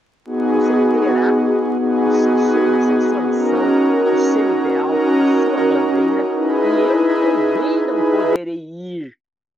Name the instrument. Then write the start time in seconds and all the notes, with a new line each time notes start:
analog synth pad
0.25 B3 D#4 F#4 G#4
1.01 B3 D#4 F#4 G#4
1.77 B3 D#4 F#4 G#4
2.54 B3 D#4 F#4 G#4
3.29 C#4 D#4 F#4 A#4
4.06 C#4 D#4 F#4 A#4
4.82 C#4 D#4 F#4 A#4
5.57 C#4 D#4 F#4 A#4
6.34 D#4 E4 G#4 B4
7.09 D#4 E4 G#4 B4
7.85 D#4 E4 G#4 B4